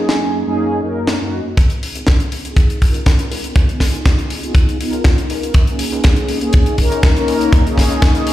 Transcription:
Already playing: F#2 A#3 C#4 D#4 G#4
0.09 snare
0.46 F#2 A#3 C#4 D#4 G#4
0.83 F#2 A#3 C#4 D#4 A#4
1.07 snare
1.21 F#2 A#3 C#4 D#4 F#4
1.57 C#2, kick, closed hi-hat
1.70 B3 D#4 F4 G#4, closed hi-hat
1.83 open hi-hat
1.95 G#1, closed hi-hat
2.07 kick, snare, closed hi-hat
2.20 closed hi-hat
2.32 open hi-hat
2.45 B3 D#4 F4 G#4, closed hi-hat
2.56 kick, closed hi-hat
2.70 closed hi-hat
2.82 kick, open hi-hat
2.94 C#2, closed hi-hat
3.06 kick, snare, closed hi-hat
3.19 closed hi-hat
3.31 C#2, open hi-hat
3.44 closed hi-hat
3.56 C#2, kick, closed hi-hat
3.68 B3 D#4 F4 G#4, closed hi-hat
3.80 kick, snare, open hi-hat
3.94 G#1, closed hi-hat
4.05 kick, snare, closed hi-hat
4.19 closed hi-hat
4.30 open hi-hat
4.43 B3 D#4 F4 G#4, closed hi-hat
4.55 kick, closed hi-hat
4.69 closed hi-hat
4.79 B3 D#4 F4 A#4, open hi-hat
4.93 C#2, closed hi-hat
5.04 kick, snare, closed hi-hat
5.18 closed hi-hat
5.30 C#2, open hi-hat
5.43 closed hi-hat
5.54 F#2, kick, closed hi-hat
5.67 A#3 C#4 D#4 G#4, closed hi-hat
5.79 open hi-hat
5.92 C#2, closed hi-hat
6.04 kick, snare, closed hi-hat
6.16 closed hi-hat
6.29 open hi-hat
6.41 A#3 C#4 D#4 G#4, closed hi-hat
6.53 kick, closed hi-hat
6.66 closed hi-hat
6.78 A#3 C#4 D#4 A#4, kick, open hi-hat
6.91 F#2, closed hi-hat
7.03 kick, snare, closed hi-hat
7.17 closed hi-hat
7.28 F#2, open hi-hat
7.41 closed hi-hat
7.53 F#2, kick, closed hi-hat
7.65 A#3 C#4 D#4 G#4, closed hi-hat
7.78 kick, snare, open hi-hat
7.91 C#2, closed hi-hat
8.02 kick, snare, closed hi-hat
8.15 closed hi-hat
8.27 open hi-hat

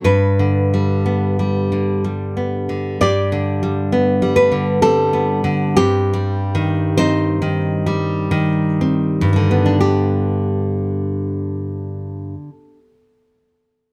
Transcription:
0.04 G2 D4 B4
0.39 D3
0.74 G3
1.06 B3
1.39 G3
1.72 D3
2.04 G3
2.37 B3
2.69 D3
3.01 G2 G4 D5
3.32 D3
3.63 G3
3.92 B3
4.22 G3
4.36 D4 B4
4.52 D3
4.82 G3 C4 A4
5.13 B3
5.44 D3
5.77 G2 C4 G4
6.13 G3
6.55 D#3
6.97 C4 D#4 C5
7.42 D#3
7.86 G3
8.31 D#3
8.81 C4
9.21 G2
9.33 D3 G3
9.51 B3
9.66 D4
9.81 G4

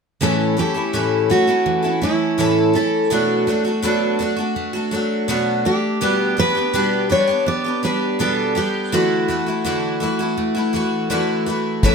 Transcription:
0.21 A2 E3 A3 C#4 E4 A4
0.57 E3 A3 C#4 E4 G4 A4
0.74 A3 C#4 E4 A4
0.93 A2 E3 A3 C#4 E4 A4
1.30 A3 C#4 E4 F#4 A4
1.47 A3 C#4 E4 A4
1.66 E3
1.83 A3 C#4 E4 A4
2.01 A3 C#4 E4 A4
2.38 A2 E3 A3 C#4 E4 A4
2.73 A3 C#4 E4 A4
3.10 B2 F#3 A3 D4 F#4
3.47 F#3 A3 D4 F#4
3.65 A3 D4 F#4
3.82 B2 F#3 A3 D4 F#4
4.19 F#3 A3 D4 F#4
4.37 A3 D4 F#4
4.56 A3
4.73 A3 D4 F#4
4.91 F#3 A3 D4 F#4
5.28 B2 F#3 A3 D4 F#4
5.65 A3 D4 G4
6.01 B2 G3 B3 D4 G4
6.37 G3 B3 D4 G4 B4
6.55 B3 D4 G4
6.73 B2 G3 B3 D4 G4
7.09 G3 B3 D4 G4 C#5
7.27 B3 D4 G4
7.46 B3 D5
7.64 B3 D4 G4
7.83 G3 B3 D4 G4 B4
8.19 B2 G3 B3 D4 G4 A4
8.55 G3 B3 D4 G4
8.92 D3 E3 A3 E4 F#4
9.28 E3 A3 E4 F#4
9.46 A3 E4 F#4
9.64 D3 E3 A3 E4 F#4
10.00 E3 A3 E4 F#4
10.19 A3 E4 F#4
10.38 A3
10.55 A3 E4 F#4
10.73 E3 A3 E4 F#4
11.10 D3 E3 A3 E4 F#4
11.46 E3 A3 E4 F#4
11.83 A2 E3 A3 C#4 E4 A4 B4, kick

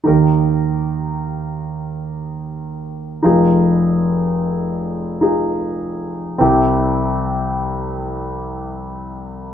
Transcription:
0.04 D#2 D#3 D#4 G4 A#4
3.23 F1 F2 D#4 F4 G#4
5.21 D#4 F4 G#4
6.38 C2 C3 C4 E4 G4

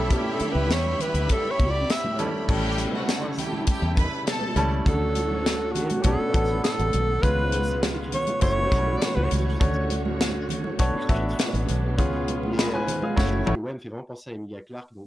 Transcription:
Already playing: B1 D3 G3 A3 C#4 E4 G4 A4 E5 B5
0.10 G3 A3 B3 C#4 E4 G4 A4, kick, closed hi-hat
0.34 A4
0.39 muted fingered electric bass stroke, closed hi-hat, high conga
0.52 C#2 B4, high conga
0.70 E2 C#5, snare, closed hi-hat
0.86 high conga
0.99 B4, closed hi-hat, low conga
1.14 D2, closed hi-hat, high conga
1.29 A4, kick, closed hi-hat
1.45 muted conga
1.51 C#5
1.59 C#2, kick, closed hi-hat
1.70 D5
1.89 E5, snare, closed hi-hat, muted conga
2.05 high conga
2.19 G3 A3 C#4 E4 A4, closed hi-hat, low conga
2.48 A1 C#3 G3 A3 C#4 E4 G4 A4 G5, kick, crash, muted conga, low conga
2.64 muted conga
2.78 closed hi-hat, high conga
2.93 F#4 F#5, high conga
3.09 snare, closed hi-hat
3.24 muted conga
3.37 G4 G5, closed hi-hat, low conga
3.53 high conga
3.67 G4 G5, muted fingered electric bass stroke, kick, closed hi-hat, muted conga
3.82 E2
3.96 B4 B5, kick, closed hi-hat
4.27 A4 A5, snare, closed hi-hat, muted conga
4.41 high conga
4.56 C#2 G3 A3 C#4 E4 A4, closed hi-hat, low conga
4.86 D2 D3 F#3 A3 C#4 D4 F#4 A4 C#5, kick, closed hi-hat, low conga
5.15 closed hi-hat, high conga
5.31 high conga
5.46 snare, closed hi-hat, muted conga
5.72 F#4, closed hi-hat, low conga
5.89 closed hi-hat, high conga
6.03 B1 B2 D3 F#3 B3 C#4 D4 A4, kick, closed hi-hat, muted conga
6.20 muted fingered electric bass stroke, muted conga
6.34 A1 F#3 B3 C#4 D4 A4 F#5, kick, closed hi-hat
6.50 B5
6.64 A4 A5, snare, closed hi-hat, muted conga
6.78 A1 F#5, closed hi-hat, high conga
6.93 B1, closed hi-hat, low conga
7.22 C#2 G#3 B3 C#4 F4 B4, kick, closed hi-hat, muted conga, low conga
7.39 muted conga
7.52 closed hi-hat, high conga
7.68 high conga
7.83 snare, closed hi-hat
7.99 muted conga
8.12 C#5, closed hi-hat, low conga
8.27 closed hi-hat, high conga
8.41 F#1 E3 A3 C#4 E4 F#4 C#5, kick, closed hi-hat, muted conga
8.58 muted conga
8.71 B1 G3 C#4 E4 F#4 C#5, kick, closed hi-hat
8.77 A3
8.97 D5
9.01 C#5, snare, closed hi-hat
9.15 C#2 B4, muted conga, high conga
9.24 C#5
9.31 C#2, closed hi-hat, low conga
9.60 D2 D3 A3 C#4 D4 F#4 C#5, kick, closed hi-hat, low conga
9.90 closed hi-hat, high conga
10.05 high conga
10.19 snare, closed hi-hat, muted conga
10.49 closed hi-hat, low conga
10.64 high conga
10.79 B1 B2 B3 D4 F#4 A4 C#5, kick, closed hi-hat
10.95 muted fingered electric bass stroke
11.08 A1 B3 D4 F#4 A4 E5, kick, closed hi-hat
11.39 snare, closed hi-hat, muted conga
11.53 A1, closed hi-hat, muted conga, high conga
11.68 B1, closed hi-hat, low conga
11.98 C#2 G#3 B3 C#4 F4 G#4 C#5, kick, closed hi-hat, muted conga, low conga
12.14 muted conga
12.28 closed hi-hat, high conga
12.43 high conga
12.58 D#5 B5, snare, closed hi-hat, muted conga
12.74 B4 G#5, high conga
12.87 closed hi-hat, low conga
13.02 G#4 F5, high conga
13.16 F#1 E3 A3 C#4 E4 F#4 C#5, kick, snare, muted conga
13.33 muted conga
13.46 A1 A3 C#4 E4 F#4 C#5, high tom

